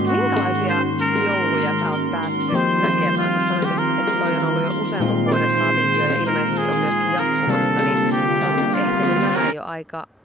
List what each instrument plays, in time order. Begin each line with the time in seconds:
Already playing: hollow-body jazz guitar G#2 A#3 C#4 D#4 F#4, analog synth pad D#3 G#3 A#3 C#4 F#4, synth texture C6
0.06 muted trumpet F#4, cabasa
0.37 high bongo, cabasa
0.54 cabasa
0.68 muted trumpet C5, cabasa
0.99 muted trumpet A#4, cabasa
1.16 high bongo, cabasa
1.30 cabasa
1.61 cabasa
1.78 cabasa
1.92 cabasa
2.23 cabasa
2.40 cabasa
2.49 analog synth pad D#3, hollow-body jazz guitar F3 A#3, muted trumpet D5
2.53 analog synth pad G3 C4 F4, hollow-body jazz guitar C4 D#4 G4, muted trumpet C5, cabasa
2.84 high bongo, cabasa
3.02 cabasa
3.16 muted trumpet F4, cabasa
3.47 cabasa
3.62 muted trumpet G4, high bongo, cabasa
3.77 muted trumpet A#4, cabasa
4.07 high bongo, cabasa
4.25 cabasa
4.39 cabasa
4.70 cabasa
4.87 cabasa
4.99 hollow-body jazz guitar A#2 G#3 C4 D#4 F4, analog synth pad G#3 C4 F4, cabasa
5.27 muted trumpet D5
5.32 muted trumpet C5, high bongo, cabasa
5.49 cabasa
5.63 cabasa
5.94 cabasa
6.10 high bongo, cabasa
6.25 muted trumpet A#4, cabasa
6.56 muted trumpet G#4, cabasa
6.73 cabasa
6.87 cabasa
7.17 muted trumpet A#4, cabasa
7.35 cabasa
7.47 hollow-body jazz guitar C3 G3 A#3 D4 F4, analog synth pad D3 G3 A#3, muted trumpet A4, riser, cabasa
7.79 high bongo, cabasa
7.97 cabasa
8.11 muted trumpet G4, cabasa
8.41 cabasa
8.58 high bongo, cabasa
8.72 muted trumpet F4, cabasa
9.03 high bongo, cabasa
9.20 cabasa
9.34 muted trumpet A#4, cabasa